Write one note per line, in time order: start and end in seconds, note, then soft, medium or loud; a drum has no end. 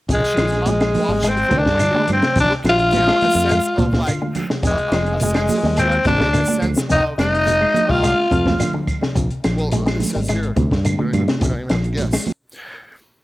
0.09 0.21 A#1 loud
0.09 0.33 C3 loud
0.09 0.64 G#4 medium
0.09 kick medium
0.09 closed hi-hat medium
0.09 shekere medium
0.13 0.64 G#3 loud
0.24 closed hi-hat soft
0.37 0.95 A#1 medium
0.37 0.61 F3 medium
0.37 snare medium
0.37 closed hi-hat medium
0.37 claves medium
0.37 shekere soft
0.52 snare soft
0.52 closed hi-hat soft
0.52 low conga medium
0.66 0.79 G#3 medium
0.66 1.29 G#4 medium
0.66 snare soft
0.66 closed hi-hat medium
0.66 high conga medium
0.66 shekere medium
0.71 1.30 G#3 medium
0.80 1.05 G#3 medium
0.80 snare medium
0.80 closed hi-hat soft
0.80 claves medium
0.94 open hi-hat medium
0.94 high conga loud
0.94 low conga loud
0.94 shekere soft
1.08 1.43 G#1 medium
1.08 1.21 G3 medium
1.23 1.47 G#3 medium
1.23 snare soft
1.23 closed hi-hat medium
1.23 claves medium
1.23 shekere loud
1.28 1.59 C4 loud
1.28 1.58 C5 medium
1.37 closed hi-hat soft
1.51 1.63 D2 loud
1.51 1.75 C3 medium
1.51 kick medium
1.51 closed hi-hat medium
1.51 high conga loud
1.51 shekere soft
1.56 2.11 D4 loud
1.56 2.11 D5 medium
1.66 1.89 G2 medium
1.66 kick medium
1.66 snare medium
1.79 1.92 D3 medium
1.79 closed hi-hat medium
1.79 claves medium
1.79 shekere loud
1.94 2.18 D3 medium
1.94 muted fingered electric bass stroke soft
1.94 high conga medium
2.07 2.20 G2 medium
2.07 closed hi-hat medium
2.07 high conga medium
2.07 low conga medium
2.07 claves medium
2.07 shekere soft
2.12 2.37 C4 loud
2.12 2.36 C5 medium
2.22 2.34 C3 medium
2.22 snare medium
2.22 closed hi-hat soft
2.36 2.48 A#1 loud
2.36 2.60 C3 medium
2.36 kick medium
2.36 closed hi-hat medium
2.36 shekere medium
2.40 2.52 D4 loud
2.40 2.52 D5 medium
2.51 muted fingered electric bass stroke soft
2.51 snare soft
2.64 3.10 A#1 medium
2.64 2.88 F3 medium
2.64 snare medium
2.64 closed hi-hat medium
2.64 claves medium
2.64 shekere soft
2.69 4.33 F4 loud
2.69 4.33 F5 medium
2.79 closed hi-hat soft
2.79 low conga medium
2.92 muted clean electric guitar stroke medium
2.92 closed hi-hat medium
2.92 high conga loud
2.92 shekere medium
3.08 3.31 G#3 medium
3.08 snare medium
3.08 claves medium
3.21 muted fingered electric bass stroke soft
3.21 open hi-hat medium
3.21 high conga medium
3.21 low conga medium
3.21 shekere soft
3.35 3.58 F2 medium
3.49 3.73 G#3 medium
3.49 closed hi-hat medium
3.49 claves medium
3.49 shekere medium
3.78 4.01 A#2 loud
3.78 4.01 C3 medium
3.78 kick medium
3.78 closed hi-hat medium
3.78 high conga loud
3.78 shekere soft
3.93 kick medium
3.93 snare medium
4.07 4.19 D3 medium
4.07 closed hi-hat medium
4.07 claves medium
4.07 shekere loud
4.22 4.45 D3 medium
4.22 high conga medium
4.35 closed hi-hat medium
4.35 high conga medium
4.35 low conga medium
4.35 claves medium
4.35 shekere soft
4.50 4.61 C3 medium
4.50 snare medium
4.63 4.75 F1 loud
4.63 4.87 C3 medium
4.63 5.18 G#3 medium
4.63 5.17 G#4 medium
4.63 kick loud
4.63 snare soft
4.63 closed hi-hat medium
4.63 shekere medium
4.78 closed hi-hat soft
4.92 5.49 F1 medium
4.92 5.16 F3 medium
4.92 snare medium
4.92 closed hi-hat medium
4.92 claves medium
4.92 shekere soft
5.06 closed hi-hat soft
5.06 low conga medium
5.20 5.74 G#3 medium
5.20 5.33 G#3 medium
5.20 5.74 G#4 medium
5.20 closed hi-hat medium
5.20 high conga medium
5.20 shekere medium
5.34 5.58 G#3 medium
5.34 snare medium
5.34 closed hi-hat soft
5.34 claves medium
5.49 open hi-hat medium
5.49 high conga loud
5.49 low conga medium
5.49 shekere soft
5.63 5.97 D#2 medium
5.63 5.76 G3 medium
5.63 snare soft
5.77 6.00 G#3 medium
5.77 6.04 C4 loud
5.77 6.05 C5 medium
5.77 closed hi-hat medium
5.77 claves medium
5.77 shekere medium
5.92 closed hi-hat soft
6.05 6.17 G#1 loud
6.05 6.29 C3 medium
6.05 6.59 D4 loud
6.05 6.59 D5 medium
6.05 kick medium
6.05 closed hi-hat medium
6.05 high conga loud
6.05 shekere soft
6.20 6.43 D2 medium
6.20 kick medium
6.20 snare medium
6.33 6.46 D3 medium
6.33 closed hi-hat medium
6.33 high conga medium
6.33 claves medium
6.33 shekere loud
6.48 6.71 D3 medium
6.48 muted fingered electric bass stroke soft
6.48 high conga medium
6.62 6.74 D2 medium
6.62 closed hi-hat medium
6.62 high conga medium
6.62 low conga medium
6.62 claves medium
6.62 shekere soft
6.76 6.88 C3 medium
6.76 snare medium
6.76 closed hi-hat soft
6.89 7.02 F1 loud
6.89 7.13 C3 medium
6.89 7.04 D#4 loud
6.89 kick loud
6.89 snare soft
6.89 closed hi-hat medium
6.89 shekere loud
6.95 7.07 D#5 medium
7.05 muted fingered electric bass stroke soft
7.18 7.64 F1 loud
7.18 7.41 G3 medium
7.18 7.91 D#4 loud
7.18 7.93 D#5 medium
7.18 snare medium
7.18 closed hi-hat medium
7.18 claves medium
7.18 shekere soft
7.35 closed hi-hat soft
7.46 7.58 G#3 medium
7.46 closed hi-hat medium
7.46 high conga medium
7.46 shekere medium
7.61 7.84 G#3 medium
7.61 claves medium
7.74 muted fingered electric bass stroke soft
7.74 closed hi-hat medium
7.74 high conga loud
7.74 low conga medium
7.74 shekere soft
7.89 8.12 C2 medium
7.89 8.00 G3 medium
7.89 8.74 F4 loud
7.89 8.75 F5 medium
7.89 kick medium
8.03 8.26 G#3 medium
8.03 snare soft
8.03 closed hi-hat medium
8.03 claves medium
8.03 shekere medium
8.31 8.54 F2 loud
8.31 8.55 C3 medium
8.31 kick medium
8.31 closed hi-hat medium
8.31 high conga medium
8.31 shekere soft
8.45 kick medium
8.45 snare medium
8.45 high conga loud
8.59 8.72 D3 medium
8.59 snare soft
8.59 closed hi-hat medium
8.59 low conga medium
8.59 claves medium
8.59 shekere loud
8.73 8.97 D3 medium
8.73 low conga loud
8.87 kick medium
8.87 closed hi-hat medium
8.87 claves medium
8.87 shekere soft
9.01 9.14 C3 medium
9.01 snare medium
9.01 low conga medium
9.15 9.28 A#1 loud
9.15 9.39 C3 medium
9.15 kick medium
9.15 closed hi-hat medium
9.15 shekere medium
9.31 closed hi-hat soft
9.44 10.02 A#1 medium
9.44 9.68 F3 medium
9.44 snare medium
9.44 closed hi-hat medium
9.44 claves medium
9.44 shekere soft
9.58 closed hi-hat soft
9.72 9.84 G#3 medium
9.72 closed hi-hat medium
9.72 high conga loud
9.72 shekere medium
9.86 10.10 G#3 medium
9.86 snare medium
9.86 closed hi-hat soft
9.86 claves medium
10.00 open hi-hat medium
10.00 high conga medium
10.00 low conga medium
10.00 shekere soft
10.15 10.50 G#1 medium
10.15 10.26 G3 medium
10.28 10.52 G#3 medium
10.28 snare soft
10.28 closed hi-hat medium
10.28 claves medium
10.28 shekere medium
10.43 closed hi-hat soft
10.56 10.69 D2 loud
10.56 10.80 C3 medium
10.56 kick medium
10.56 closed hi-hat medium
10.56 high conga loud
10.56 shekere soft
10.71 10.94 G2 medium
10.71 kick medium
10.71 snare medium
10.85 10.97 D3 medium
10.85 closed hi-hat medium
10.85 high conga medium
10.85 claves medium
10.85 shekere loud
10.99 11.23 D3 medium
10.99 muted fingered electric bass stroke soft
10.99 high conga medium
11.13 11.26 G2 medium
11.13 closed hi-hat medium
11.13 high conga medium
11.13 low conga medium
11.13 claves medium
11.13 shekere soft
11.28 11.40 C3 medium
11.28 snare medium
11.28 closed hi-hat soft
11.41 11.54 A#1 loud
11.41 11.66 C3 medium
11.41 kick medium
11.41 closed hi-hat medium
11.41 shekere medium
11.57 muted fingered electric bass stroke soft
11.69 12.16 A#1 medium
11.69 11.94 F3 medium
11.69 snare medium
11.69 closed hi-hat medium
11.69 claves medium
11.69 shekere soft
11.84 closed hi-hat soft
11.97 closed hi-hat medium
11.97 high conga medium
11.97 shekere medium
12.13 12.33 G#3 medium
12.13 snare medium
12.13 claves medium
12.26 muted fingered electric bass stroke soft
12.26 open hi-hat medium
12.26 high conga loud
12.26 low conga medium
12.26 shekere soft